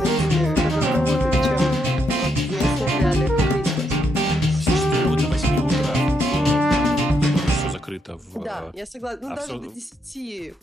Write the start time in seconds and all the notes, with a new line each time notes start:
0.05 D#3 G3 A#3 D4 G4 A#4, open hi-hat, high conga, low conga, shekere
0.18 D#2 G4, snare, closed hi-hat, low conga, claves, shekere
0.30 D#3 F4, snare, closed hi-hat, shekere
0.43 D#4, muted clean electric guitar stroke, shekere
0.56 D#2 D3 D#3 A#3 D4 F4 G4, kick, snare, closed hi-hat, high conga, claves, shekere
0.69 D#4, muted clean electric guitar stroke, snare, closed hi-hat, shekere
0.81 C3 D#3 A#3 C4 D4 G4, snare, closed hi-hat, high conga, shekere
0.94 D#2, muted clean electric guitar stroke, high conga, shekere
1.06 D3, muted clean electric guitar stroke, closed hi-hat, claves, shekere
1.19 muted clean electric guitar stroke, kick, shekere
1.32 D2 C3 A3 C4 F4, kick, snare, closed hi-hat, low conga, claves, shekere
1.45 high conga, shekere
1.57 D3, muted clean electric guitar stroke, snare, closed hi-hat, shekere
1.71 muted clean electric guitar stroke, snare, closed hi-hat, high conga, shekere
1.84 C3 A3 C4 F4, closed hi-hat, claves, shekere
1.98 muted clean electric guitar stroke, kick, shekere
2.08 F3 A3 C4 F4, open hi-hat, high conga, low conga, shekere
2.23 D2, closed hi-hat, low conga, claves, shekere
2.36 D3, closed hi-hat, shekere
2.48 muted clean electric guitar stroke, snare, shekere
2.60 C2 C3 A3 C4 D4 F4, kick, snare, closed hi-hat, high conga, claves, shekere
2.74 muted clean electric guitar stroke, closed hi-hat, shekere
2.79 C4
2.87 C3 A3 C4 D4 F4, closed hi-hat, shekere
2.99 D3, muted clean electric guitar stroke, kick, high conga, shekere
3.04 F4
3.12 D3, muted clean electric guitar stroke, kick, closed hi-hat, shekere
3.16 G4, claves
3.26 A#4, muted clean electric guitar stroke, kick, shekere
3.38 C2 D3 D#3 A#3 D4 G4, kick, snare, closed hi-hat, low conga, claves, shekere
3.42 G4
3.51 high conga, shekere
3.64 D#3, muted clean electric guitar stroke, snare, closed hi-hat, shekere
3.76 muted clean electric guitar stroke, closed hi-hat, high conga, shekere
3.90 A#1 D3 D#3 A#3 D4 G4, closed hi-hat, claves, shekere
4.02 muted clean electric guitar stroke, kick, shekere
4.15 D#3 G3 A#3 D4 G4, open hi-hat, high conga, low conga, shekere
4.27 D#2, snare, closed hi-hat, low conga, claves, shekere
4.42 D#3, closed hi-hat, shekere
4.54 muted clean electric guitar stroke, shekere
4.67 D#2 D3 D#3 A#3 D4 G4, kick, snare, closed hi-hat, high conga, claves, shekere
4.81 closed hi-hat, shekere
4.92 C3 D#3 A#3 D4 G4, snare, closed hi-hat, shekere
5.05 D#2, muted clean electric guitar stroke, high conga, shekere
5.17 D3, muted clean electric guitar stroke, closed hi-hat, claves, shekere
5.23 D#4
5.30 muted clean electric guitar stroke, kick, snare, shekere
5.43 D2 C3 A3 C4 F4, kick, closed hi-hat, low conga, claves, shekere
5.48 F4
5.57 D4, high conga, shekere
5.68 D3, muted clean electric guitar stroke, snare, closed hi-hat, shekere
5.72 C4
5.82 muted clean electric guitar stroke, snare, closed hi-hat, shekere
5.94 C3 A3 C4 F4, closed hi-hat, claves, shekere
5.98 D4
6.08 muted clean electric guitar stroke, kick, shekere
6.20 F3 A3 D4 F4, muted clean electric guitar stroke, open hi-hat, high conga, low conga, shekere
6.33 D2, closed hi-hat, low conga, claves, shekere
6.45 D3, closed hi-hat, shekere
6.60 muted clean electric guitar stroke, shekere
6.70 C2 C3 A3 C4 F4, kick, snare, closed hi-hat, high conga, claves, shekere
6.85 muted clean electric guitar stroke, closed hi-hat, high conga, shekere
6.97 C3 C4 F4, closed hi-hat, shekere
7.10 D3, muted clean electric guitar stroke, kick, shekere
7.22 D3, muted clean electric guitar stroke, snare, low conga, claves, shekere
7.35 muted clean electric guitar stroke, snare, low conga, shekere
7.47 C2 D#3 A#3 D4 G4, muted clean electric guitar stroke, kick, crash, low conga, claves, shekere